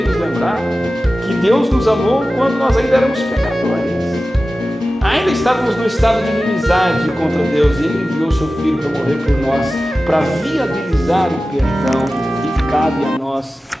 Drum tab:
SD |--o-oooo-oo-o-|--o-oooo-oo-o-|--oooooo-oooo-|--o-oooo-oo-o-|
BD |o-------o-----|o-------o-----|o-------o-----|o-------o-----|

SD |--o-oooo-oo-o-|--o-oooo-oo-o-|-oooooo--ooooo|--o-oooo-oo-o-|
BD |o-------o-----|o-------o-----|o-------o-----|o-------o-----|